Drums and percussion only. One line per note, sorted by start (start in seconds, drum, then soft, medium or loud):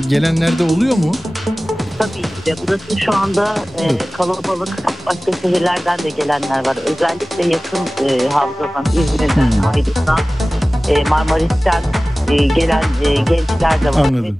0.03 closed hi-hat medium
0.03 shaker medium
0.14 closed hi-hat medium
0.25 open hi-hat loud
0.25 shaker medium
0.36 closed hi-hat soft
0.47 snare loud
0.47 closed hi-hat medium
0.47 shaker medium
0.58 snare medium
0.58 closed hi-hat medium
0.69 open hi-hat loud
0.69 shaker medium
0.81 closed hi-hat medium
0.91 closed hi-hat medium
0.91 open hi-hat medium
1.03 closed hi-hat medium
1.13 snare soft
1.13 open hi-hat loud
1.13 shaker medium
1.25 closed hi-hat medium
1.35 snare loud
1.35 closed hi-hat medium
1.35 shaker medium
1.47 closed hi-hat medium
1.57 open hi-hat loud
1.57 shaker medium
1.69 closed hi-hat medium
1.80 kick loud
1.80 snare soft
1.80 closed hi-hat medium
1.80 ride medium
1.80 tambourine soft
1.80 shaker medium
1.91 snare soft
1.91 closed hi-hat medium
1.91 mid tom loud
1.91 tambourine soft
2.02 open hi-hat loud
2.02 tambourine medium
2.02 shaker medium
2.13 closed hi-hat medium
2.13 tambourine soft
2.24 kick loud
2.24 snare loud
2.24 snare medium
2.24 closed hi-hat medium
2.24 ride medium
2.24 tambourine soft
2.24 shaker medium
2.35 snare soft
2.35 closed hi-hat soft
2.35 tambourine soft
2.46 open hi-hat loud
2.46 tambourine medium
2.46 shaker medium
2.57 closed hi-hat medium
2.57 tambourine soft
2.68 kick loud
2.68 snare medium
2.68 closed hi-hat medium
2.68 ride medium
2.68 tambourine soft
2.68 shaker medium
2.79 snare soft
2.79 closed hi-hat medium
2.79 tambourine soft
2.90 open hi-hat loud
2.90 tambourine medium
2.90 shaker medium
3.01 closed hi-hat medium
3.01 mid tom medium
3.01 tambourine soft
3.12 kick loud
3.12 snare medium
3.12 snare loud
3.12 closed hi-hat medium
3.12 ride medium
3.12 tambourine soft
3.12 shaker medium
3.23 snare medium
3.23 closed hi-hat soft
3.23 mid tom loud
3.23 tambourine soft
3.34 open hi-hat loud
3.34 tambourine medium
3.34 shaker medium
3.45 snare medium
3.45 closed hi-hat soft
3.45 tambourine soft
3.56 kick loud
3.56 snare medium
3.56 closed hi-hat medium
3.56 ride medium
3.56 tambourine soft
3.56 shaker medium
3.67 closed hi-hat medium
3.67 mid tom loud
3.67 tambourine soft
3.78 open hi-hat loud
3.78 tambourine medium
3.78 shaker medium
3.89 closed hi-hat soft
3.89 tambourine soft
4.00 kick loud
4.00 snare medium
4.00 snare loud
4.00 closed hi-hat medium
4.00 ride medium
4.00 tambourine soft
4.00 shaker medium
4.11 snare medium
4.11 closed hi-hat soft
4.11 tambourine soft
4.22 open hi-hat loud
4.22 tambourine medium
4.22 shaker medium
4.34 closed hi-hat medium
4.34 tambourine soft
4.44 kick loud
4.44 snare medium
4.44 closed hi-hat medium
4.44 open hi-hat medium
4.44 ride medium
4.44 tambourine soft
4.56 closed hi-hat medium
4.56 tambourine soft
4.66 snare soft
4.66 open hi-hat loud
4.66 tambourine medium
4.66 shaker medium
4.78 closed hi-hat soft
4.78 mid tom medium
4.78 tambourine soft
4.88 kick loud
4.88 snare loud
4.88 snare medium
4.88 closed hi-hat medium
4.88 ride medium
4.88 tambourine soft
4.88 shaker medium
5.00 closed hi-hat medium
5.00 mid tom medium
5.00 tambourine soft
5.10 open hi-hat loud
5.10 tambourine medium
5.10 shaker medium
5.22 closed hi-hat soft
5.22 tambourine soft
5.33 kick loud
5.33 snare medium
5.33 closed hi-hat medium
5.33 ride medium
5.33 tambourine soft
5.33 shaker medium
5.44 snare soft
5.44 closed hi-hat medium
5.44 mid tom medium
5.44 tambourine soft
5.55 snare medium
5.55 open hi-hat loud
5.55 tambourine medium
5.55 shaker medium
5.66 closed hi-hat medium
5.66 tambourine soft
5.77 kick loud
5.77 snare medium
5.77 snare loud
5.77 closed hi-hat medium
5.77 ride medium
5.77 tambourine soft
5.77 shaker medium
5.88 snare soft
5.88 closed hi-hat medium
5.88 tambourine soft
5.99 snare medium
5.99 open hi-hat loud
5.99 tambourine medium
5.99 shaker medium
6.10 closed hi-hat medium
6.10 tambourine soft
6.21 kick loud
6.21 snare medium
6.21 closed hi-hat medium
6.21 ride medium
6.21 tambourine soft
6.21 shaker medium
6.32 snare soft
6.32 closed hi-hat medium
6.32 tambourine soft
6.43 snare medium
6.43 open hi-hat loud
6.43 tambourine medium
6.43 shaker medium
6.54 closed hi-hat medium
6.54 mid tom medium
6.54 tambourine soft
6.65 kick loud
6.65 snare medium
6.65 snare loud
6.65 closed hi-hat medium
6.65 ride medium
6.65 tambourine soft
6.65 shaker loud
6.76 snare medium
6.76 closed hi-hat soft
6.76 mid tom medium
6.76 tambourine soft
6.87 snare loud
6.87 open hi-hat loud
6.87 tambourine medium
6.87 shaker medium
6.98 snare medium
6.98 closed hi-hat soft
6.98 tambourine soft
7.09 kick loud
7.09 snare medium
7.09 closed hi-hat medium
7.09 ride medium
7.09 tambourine soft
7.09 shaker medium
7.20 snare medium
7.20 closed hi-hat medium
7.20 mid tom medium
7.20 tambourine soft
7.31 snare medium
7.31 open hi-hat loud
7.31 tambourine medium
7.31 shaker medium
7.42 snare medium
7.42 closed hi-hat soft
7.42 closed hi-hat medium
7.42 tambourine soft
7.53 kick loud
7.53 snare loud
7.53 snare medium
7.53 closed hi-hat medium
7.53 ride medium
7.53 tambourine soft
7.53 shaker medium
7.64 snare medium
7.64 closed hi-hat medium
7.64 tambourine soft
7.75 snare loud
7.75 open hi-hat loud
7.75 tambourine medium
7.75 shaker medium
7.87 snare medium
7.87 closed hi-hat medium
7.87 tambourine soft
7.97 kick loud
7.97 snare loud
7.97 closed hi-hat medium
7.97 open hi-hat medium
7.97 ride medium
7.97 tambourine soft
8.09 snare medium
8.09 closed hi-hat medium
8.09 tambourine soft
8.19 snare loud
8.19 snare soft
8.19 open hi-hat loud
8.19 tambourine medium
8.19 shaker medium
8.31 snare medium
8.31 closed hi-hat medium
8.31 mid tom medium
8.31 tambourine soft
8.85 kick loud
8.85 closed hi-hat medium
8.85 crash loud
8.85 ride medium
8.85 tambourine soft
8.85 shaker medium
8.97 snare soft
8.97 closed hi-hat medium
8.97 mid tom medium
8.97 tambourine soft
9.07 open hi-hat loud
9.07 tambourine medium
9.07 shaker medium
9.19 closed hi-hat medium
9.19 tambourine soft
9.29 kick loud
9.29 snare loud
9.29 clap loud
9.29 closed hi-hat medium
9.29 ride medium
9.29 tambourine soft
9.29 shaker medium
9.41 snare soft
9.41 closed hi-hat medium
9.41 tambourine soft
9.52 open hi-hat loud
9.52 tambourine medium
9.52 shaker medium
9.63 closed hi-hat medium
9.63 tambourine soft
9.74 kick loud
9.74 closed hi-hat medium
9.74 ride medium
9.74 tambourine soft
9.74 shaker medium
9.85 snare soft
9.85 closed hi-hat medium
9.85 tambourine soft
9.96 open hi-hat loud
9.96 tambourine medium
9.96 shaker medium
10.07 closed hi-hat medium
10.07 mid tom medium
10.07 tambourine soft
10.18 kick loud
10.18 snare loud
10.18 clap loud
10.18 closed hi-hat medium
10.18 ride medium
10.18 tambourine soft
10.18 shaker medium
10.29 snare medium
10.29 closed hi-hat medium
10.29 mid tom medium
10.29 tambourine soft
10.40 open hi-hat loud
10.40 tambourine medium
10.40 shaker medium
10.51 snare medium
10.51 closed hi-hat medium
10.51 tambourine soft
10.62 kick loud
10.62 closed hi-hat medium
10.62 ride medium
10.62 tambourine soft
10.62 shaker medium
10.73 closed hi-hat medium
10.73 mid tom medium
10.73 tambourine soft
10.84 open hi-hat loud
10.84 tambourine medium
10.84 shaker medium
10.95 closed hi-hat medium
10.95 closed hi-hat soft
10.95 tambourine soft
11.06 kick loud
11.06 snare loud
11.06 clap loud
11.06 closed hi-hat medium
11.06 ride medium
11.06 tambourine soft
11.06 shaker medium
11.17 snare medium
11.17 closed hi-hat medium
11.17 tambourine soft
11.28 clap medium
11.28 open hi-hat loud
11.28 tambourine medium
11.28 shaker medium
11.39 closed hi-hat medium
11.39 tambourine soft
11.50 kick loud
11.50 closed hi-hat medium
11.50 open hi-hat medium
11.50 ride medium
11.50 tambourine soft
11.62 closed hi-hat medium
11.62 tambourine soft
11.72 snare soft
11.72 open hi-hat loud
11.72 tambourine medium
11.72 shaker medium
11.84 closed hi-hat medium
11.84 mid tom medium
11.84 tambourine soft
11.94 kick loud
11.94 snare loud
11.94 clap loud
11.94 closed hi-hat medium
11.94 ride medium
11.94 tambourine soft
11.94 shaker medium
12.06 closed hi-hat medium
12.06 mid tom medium
12.06 tambourine soft
12.16 open hi-hat loud
12.16 tambourine medium
12.16 shaker medium
12.28 closed hi-hat medium
12.28 tambourine soft
12.38 kick loud
12.38 closed hi-hat medium
12.38 ride medium
12.38 tambourine soft
12.38 shaker medium
12.50 snare soft
12.50 closed hi-hat medium
12.50 mid tom loud
12.50 tambourine soft
12.60 open hi-hat loud
12.60 tambourine medium
12.60 shaker medium
12.72 closed hi-hat medium
12.72 tambourine soft
12.82 kick loud
12.82 snare loud
12.82 clap loud
12.82 closed hi-hat medium
12.82 ride medium
12.82 tambourine soft
12.82 shaker medium
12.94 snare soft
12.94 closed hi-hat medium
12.94 tambourine soft
13.04 open hi-hat loud
13.04 tambourine medium
13.04 shaker medium
13.16 closed hi-hat medium
13.16 tambourine soft
13.27 kick loud
13.27 closed hi-hat medium
13.27 ride medium
13.27 tambourine soft
13.27 shaker medium
13.38 snare soft
13.38 closed hi-hat medium
13.38 tambourine soft
13.49 open hi-hat loud
13.49 tambourine medium
13.49 shaker medium
13.60 closed hi-hat medium
13.60 mid tom medium
13.60 tambourine soft
13.71 kick loud
13.71 snare loud
13.71 clap loud
13.71 closed hi-hat medium
13.71 ride medium
13.71 tambourine soft
13.71 shaker medium
13.82 snare medium
13.82 closed hi-hat medium
13.82 mid tom loud
13.82 tambourine soft
13.93 open hi-hat loud
13.93 tambourine medium
13.93 shaker medium
14.04 snare medium
14.04 closed hi-hat medium
14.04 tambourine soft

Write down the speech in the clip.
gelenler de oluyor mu? Tabii ki de burası şu anda e, kalabalık başka şehirlerden de gelenler var. Özellikle yakın e, havzadan, İzmir'den, Hmm. Aydın'dan, e, Marmaris'ten e, gelen e, gençler de var. Anladım.